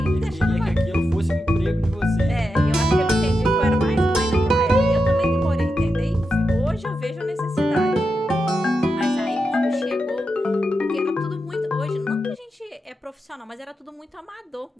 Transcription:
0.00 0.29 D2 medium
0.00 0.23 D3 medium
0.06 0.59 F#4 medium
0.06 djembe tone medium
0.06 djembe bass medium
0.14 djembe slap soft
0.23 djembe slap medium
0.32 djembe tone soft
0.41 0.82 A1 loud
0.41 0.77 A3 medium
0.41 djembe bass medium
0.68 djembe slap medium
0.68 djembe tone medium
0.76 1.30 C#5 medium
0.76 djembe bass medium
0.94 1.36 E2 medium
0.94 1.30 E4 medium
0.94 djembe tone medium
1.12 djembe slap medium
1.12 djembe bass medium
1.29 1.84 D5 medium
1.29 djembe tone medium
1.47 1.90 A1 medium
1.47 1.84 E4 medium
1.47 djembe bass medium
1.56 djembe slap medium
1.56 djembe tone medium
1.66 2.20 B4 medium
1.83 djembe tone medium
1.83 djembe bass medium
1.93 djembe slap medium
2.02 2.44 A1 medium
2.02 2.38 A3 medium
2.20 2.73 C#5 medium
2.20 djembe slap soft
2.20 djembe tone medium
2.20 djembe bass medium
2.30 djembe slap soft
2.39 djembe slap medium
2.55 2.97 D2 medium
2.55 2.91 D3 medium
2.55 2.74 D4 medium
2.55 djembe bass medium
2.74 2.92 E4 medium
2.83 djembe slap medium
2.83 djembe tone medium
2.91 3.45 F#4 medium
2.91 3.09 F#4 medium
2.91 djembe bass medium
3.09 3.51 A1 medium
3.09 3.45 A3 medium
3.09 3.45 A4 medium
3.09 djembe tone medium
3.28 djembe slap medium
3.28 djembe bass medium
3.45 3.99 G4 medium
3.45 3.80 B4 medium
3.45 djembe tone medium
3.63 4.04 D2 medium
3.63 3.99 A3 medium
3.63 djembe bass medium
3.72 djembe slap medium
3.72 djembe tone medium
3.81 4.34 E4 medium
3.81 3.97 A4 medium
3.97 4.15 F#4 medium
3.97 djembe bass medium
4.09 djembe slap medium
4.15 4.58 D2 medium
4.15 4.52 D3 medium
4.15 4.31 A4 loud
4.33 4.88 F#4 medium
4.33 4.50 A4 medium
4.33 djembe slap soft
4.33 djembe tone medium
4.33 djembe bass medium
4.45 djembe slap soft
4.50 4.69 B4 medium
4.50 djembe slap medium
4.62 djembe tone medium
4.69 5.11 A1 loud
4.69 5.06 A3 medium
4.69 6.45 C#5 medium
4.69 djembe bass medium
4.89 djembe slap soft
4.97 djembe slap medium
4.97 djembe tone medium
5.06 5.60 C#5 medium
5.06 djembe slap soft
5.06 djembe bass medium
5.24 5.65 E2 medium
5.24 5.60 E4 medium
5.24 djembe tone medium
5.42 djembe slap medium
5.42 djembe bass medium
5.60 6.13 D4 medium
5.60 djembe tone medium
5.69 djembe slap soft
5.77 6.19 A1 medium
5.77 6.13 E4 medium
5.77 djembe bass medium
5.87 djembe slap soft
5.87 djembe tone soft
5.95 6.49 B4 medium
6.14 djembe slap soft
6.14 djembe tone medium
6.14 djembe bass medium
6.23 djembe slap soft
6.31 6.73 A1 medium
6.31 6.67 A3 medium
6.49 7.03 C#5 medium
6.49 djembe tone medium
6.49 djembe bass medium
6.58 djembe slap soft
6.67 djembe slap medium
6.76 djembe tone soft
6.85 7.21 D3 medium
7.03 7.57 B4 medium
7.21 7.75 A4 medium
7.39 7.75 D3 medium
7.57 7.76 D4 medium
7.57 8.11 G4 medium
7.75 7.93 A3 medium
7.75 7.92 F#4 medium
7.93 8.30 A4 medium
7.93 8.47 B4 medium
8.29 8.65 E3 medium
8.29 8.48 G4 medium
8.47 9.01 G3 medium
8.47 8.84 F#4 medium
8.64 9.00 B3 medium
8.83 9.02 E4 medium
8.83 9.19 F#4 medium
9.01 9.37 B3 medium
9.01 9.74 D4 medium
9.18 9.35 E5 medium
9.27 9.44 F#5 medium
9.36 9.53 G5 medium
9.45 9.62 F#5 medium
9.54 9.90 B3 medium
9.54 9.71 E5 medium
9.63 9.80 D5 medium
9.73 9.90 C#5 medium
9.82 9.99 B4 medium
9.91 10.09 F#4 medium
9.91 10.08 C#5 medium
10.00 10.16 D5 medium
10.09 10.25 C#5 medium
10.18 10.35 B4 medium
10.27 10.44 A4 medium
10.36 10.53 G4 medium
10.45 10.81 G3 medium
10.45 10.62 A4 medium
10.54 10.70 G4 medium
10.63 10.79 F#4 medium
10.72 10.88 G4 medium
10.80 11.16 D4 medium
10.80 10.97 F#4 medium
10.90 11.06 E4 medium
10.99 11.15 F#4 medium
11.07 11.24 E4 medium
11.17 11.53 D3 medium
11.53 12.07 A4 medium
11.71 12.07 D3 medium
11.89 12.36 G4 medium
12.07 12.25 A3 medium
12.25 12.36 B4 medium

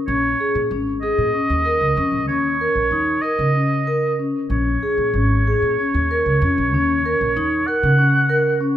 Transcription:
0.07 0.33 A#1 medium
0.07 0.32 C#4 medium
0.07 0.66 C#5 medium
0.40 0.63 G#4 medium
0.55 0.68 A#2 medium
0.71 1.09 G#1 medium
0.71 0.95 C#4 medium
1.02 1.26 G#4 medium
1.02 2.24 D#5 loud
1.18 1.31 A#2 medium
1.34 1.58 C#4 medium
1.50 1.75 D#2 medium
1.66 1.89 A#4 medium
1.81 1.94 C#2 medium
1.97 2.10 F2 medium
1.97 2.20 C#4 medium
2.12 2.28 A#1 medium
2.28 2.66 D#2 medium
2.28 2.52 C#4 medium
2.28 3.23 C#5 medium
2.61 2.84 A#4 medium
2.75 2.88 A#1 medium
2.91 3.17 D#2 medium
2.91 3.15 D#4 medium
3.21 3.47 A#4 medium
3.21 4.18 D#5 medium
3.39 4.29 C#3 medium
3.55 3.79 C#4 medium
3.87 4.11 A#4 medium
4.19 4.43 C#4 medium
4.50 4.76 A#1 medium
4.50 4.75 C#4 medium
4.50 7.68 C#5 medium
4.83 5.06 G#4 medium
4.98 5.11 A#2 medium
5.13 5.52 G#1 medium
5.13 5.39 C#4 medium
5.47 5.71 G#4 medium
5.62 5.75 A#2 medium
5.79 6.02 C#4 medium
5.94 6.20 D#2 medium
6.11 6.34 A#4 medium
6.26 6.38 C#2 medium
6.42 6.54 F2 medium
6.42 6.66 C#4 medium
6.58 6.74 A#1 medium
6.74 7.12 D#2 medium
6.74 6.97 C#4 medium
7.06 7.28 A#4 medium
7.21 7.33 A#1 medium
7.36 7.61 D#2 medium
7.36 7.60 D#4 medium
7.67 7.91 A#4 medium
7.67 8.60 F#5 loud
7.83 8.71 C#3 medium
7.98 8.22 C#4 medium
8.29 8.52 A#4 medium
8.61 8.77 C#4 medium

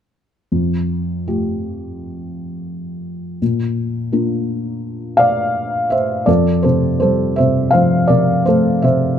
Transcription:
0.52 3.37 F2 soft
1.27 3.38 A3 soft
1.27 3.38 F4 soft
1.27 3.38 G4 soft
3.42 6.24 A#2 soft
4.12 6.24 A#3 soft
4.12 6.25 D4 soft
4.12 6.25 F4 soft
5.17 5.88 D5 soft
5.17 5.93 F5 medium
5.90 6.26 C5 soft
5.90 6.29 E5 medium
6.26 9.17 F2 soft
6.26 6.63 A4 soft
6.26 6.66 D5 medium
6.63 7.38 C3 soft
6.63 6.99 A4 soft
6.63 6.98 C5 medium
7.00 8.43 G3 soft
7.00 7.37 A4 soft
7.00 7.36 C5 medium
7.36 8.08 C3 soft
7.36 7.71 C5 soft
7.36 7.75 E5 medium
7.71 9.17 F3 soft
7.71 8.08 C5 medium
7.71 8.07 F5 medium
8.08 8.82 C3 soft
8.08 8.44 A#4 soft
8.08 8.43 D5 medium
8.46 9.18 A3 soft
8.46 8.82 A4 soft
8.46 8.83 C5 medium
8.82 9.18 C3 soft
8.82 9.18 C5 soft
8.82 9.18 E5 medium

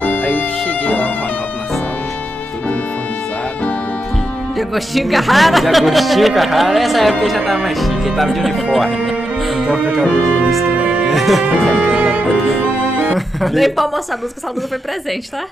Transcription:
0.01 0.84 A#1 soft
0.01 0.84 G3 soft
0.01 0.67 G3 soft
0.01 0.84 D4 soft
0.01 0.66 D4 soft
0.01 0.84 G4 soft
0.01 1.30 F5 medium
0.86 1.68 C2 soft
0.86 1.51 G3 soft
0.86 1.68 A3 soft
0.86 1.50 A3 soft
0.86 1.69 D#4 soft
0.86 1.69 G4 soft
1.29 1.73 D#5 medium
1.70 2.60 D2 soft
1.70 2.40 F#3 soft
1.70 2.60 C4 soft
1.70 2.41 C4 soft
1.70 2.60 D4 soft
1.70 2.60 F#4 soft
1.70 2.63 A4 medium
2.63 3.57 G2 soft
2.63 3.57 A#3 soft
2.63 3.58 D4 soft
2.63 3.58 G4 soft
2.63 3.63 A4 medium
3.59 5.39 G2 soft
3.59 4.32 G3 soft
3.59 5.39 A#3 soft
3.59 4.12 A#3 soft
3.59 5.39 D4 soft
3.59 5.39 G4 soft
3.59 4.55 G4 soft
4.11 4.58 C4 soft
4.56 4.98 G3 soft
4.56 5.05 A#3 soft
5.03 5.45 A3 soft
5.03 5.46 A#3 medium
5.43 6.96 C2 soft
5.43 6.96 C4 soft
5.43 6.63 C4 medium
5.43 6.97 D#4 soft
5.43 6.97 G4 soft
5.43 5.86 D#5 soft
5.43 7.04 D#5 medium
5.84 6.26 G5 soft
6.24 7.79 F5 medium
6.61 7.04 D4 medium
7.00 7.74 C2 soft
7.00 7.75 C4 soft
7.00 7.75 D#4 soft
7.00 7.78 D#4 medium
7.00 7.75 G4 soft
7.00 7.42 C5 medium
7.40 7.78 D5 medium
7.76 10.00 D#2 soft
7.76 8.56 G3 medium
7.76 10.00 C4 soft
7.76 10.00 G4 soft
7.76 8.18 C5 medium
7.76 8.18 D#5 soft
8.16 10.07 A#4 medium
8.16 8.56 G5 soft
8.54 9.32 A#3 medium
8.54 9.29 F5 medium
9.30 9.71 C4 medium
9.30 10.07 D#5 medium
9.70 10.06 D#4 medium
10.03 11.48 F2 soft
10.03 11.48 C4 soft
10.03 11.48 F4 soft
10.03 11.19 F4 medium
10.03 11.48 G#4 soft
10.03 10.43 G#4 medium
10.03 10.41 D5 medium
10.42 10.78 C5 medium
10.42 10.81 C5 medium
10.79 11.51 C5 medium
10.79 11.15 D5 medium
11.15 11.55 G4 medium
11.15 11.53 C5 medium
11.51 12.23 F2 medium
11.51 12.23 C4 soft
11.51 12.24 F4 soft
11.51 12.24 G#4 soft
11.51 12.26 G#4 medium
11.51 12.24 A#4 medium
11.51 11.90 D5 medium
11.88 12.25 D#5 medium
12.25 13.14 G#2 medium
12.25 13.14 C4 soft
12.25 13.00 C4 medium
12.25 13.14 F4 soft
12.25 12.64 G#4 medium
12.25 13.14 G#4 soft
12.25 12.65 F5 medium
12.62 12.99 C5 medium
12.62 13.03 G5 medium
12.99 13.14 D#4 loud
12.99 13.14 A#4 medium
12.99 13.14 G#5 medium

